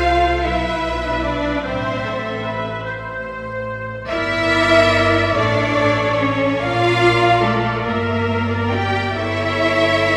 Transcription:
Already playing: double bass section C2, cello section F4, viola section A4 C5, violin section F5
0.45 double bass section B1, cello section E4, viola section B4 E5, violin section E5
0.92 cello section F4
1.00 cello section E4
1.08 cello section D4
1.17 cello section E4
1.24 cello section D4, violin section D5
1.65 double bass section A1, cello section C4, violin section C5, viola section C5 E5
2.05 viola section A4
2.44 viola section B4
2.85 viola section C5
4.07 double bass section G1, cello section E4, viola section A#4 D5, violin section E5
5.35 double bass section A1, cello section D4, viola section A4 C#5, violin section D5
6.18 cello section C#4, violin section C#5
6.59 double bass section A#1, cello section F4, viola section A#4 D5, violin section F5
7.41 cello section A3, violin section A4
7.83 double bass section G1, cello section A#3, violin section A#4, viola section A#4 E5
8.50 viola section D5
8.70 cello section G4, violin section G5
9.13 double bass section G1, cello section E4, viola section A4 C#5, violin section E5

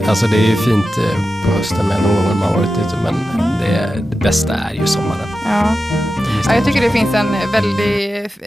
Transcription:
0.02 cello G2, steel-string acoustic guitar G2 F3 G3, harmonica A#4
0.30 steel-string acoustic guitar G2 F3 G3 A#3 D4 G4
0.57 steel-string acoustic guitar G2 F3 G3, cello A2, harmonica D5
0.74 steel-string acoustic guitar G2 F3 G3
0.87 harmonica C5
1.02 steel-string acoustic guitar G2 F3 G3
1.14 cello G2, harmonica A#4
1.42 steel-string acoustic guitar G2 F3 G3 A#3 D4 G4
1.59 steel-string acoustic guitar G2 F3 G3
1.70 cello F2, steel-string acoustic guitar F3 A3, harmonica A4
1.88 steel-string acoustic guitar F3 A3
1.98 cello F2, steel-string acoustic guitar F3 A3 C4 F4 G4
2.26 steel-string acoustic guitar F3 A3
2.43 cello F2
2.53 steel-string acoustic guitar F3 A3 C4 F4 G4, cello F3, harmonica F4
2.82 cello F2, steel-string acoustic guitar F3 A3
2.99 steel-string acoustic guitar F3 A3
3.10 cello C3, harmonica G4
3.27 steel-string acoustic guitar F3 A3
3.38 cello F2, harmonica F4
3.65 cello G2, steel-string acoustic guitar F3 A3 C4 F4 G4
3.82 steel-string acoustic guitar F3 A3
3.93 cello D2, steel-string acoustic guitar F3 A3
4.10 steel-string acoustic guitar F3 A3
4.21 cello D#2, steel-string acoustic guitar D#3 G3 A#3 D#4 G4
4.48 cello D#2, steel-string acoustic guitar D#3 G3
4.77 steel-string acoustic guitar D#3 G3 A#3 D#4 G4, harmonica G4
5.05 cello F2, steel-string acoustic guitar D#3 G3
5.22 steel-string acoustic guitar D#3 G3
5.35 harmonica A#4
5.49 steel-string acoustic guitar D#3 G3
5.61 cello D#2, harmonica A#4
5.89 steel-string acoustic guitar D#3 G3 A#3 D#4 G4
6.06 steel-string acoustic guitar D#3 G3
6.16 cello C2, steel-string acoustic guitar C3 G3, harmonica D5
6.33 steel-string acoustic guitar C3 G3
6.44 cello C2, steel-string acoustic guitar C3 G3 C4 D#4 G4, harmonica C5
6.72 steel-string acoustic guitar C3 G3, harmonica A#4
6.89 cello C2
7.00 steel-string acoustic guitar C3 G3 C4 D#4 G4, cello C3, harmonica C5
7.27 cello C2, steel-string acoustic guitar C3 G3
7.44 steel-string acoustic guitar C3 G3
7.57 cello G2
7.71 steel-string acoustic guitar C3 G3
7.85 cello C2

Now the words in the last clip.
Alltså det är ju fint eh, på hösten med de gånger man har varit ute. Men Mm. det, det bästa är ju sommaren. Ja. Ja jag tycker det finns en väldig